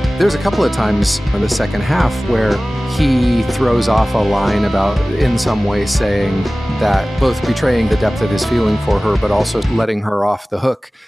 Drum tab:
CC |xxxxxxxx|xxxxxxxx|xxxxxxxx|xxxxxxxx|
SD |--o---o-|--oo--o-|--o---o-|--o---o-|
BD |o---oo--|o---oo--|o---oo--|o---oo--|

CC |xxxxxxxx|
SD |--oo--o-|
BD |o---oo-o|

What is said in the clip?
there's a couple of times in the second half where he throws off a line about, in some way, saying that both betraying the depth of his feeling for her, but also letting her off the hook.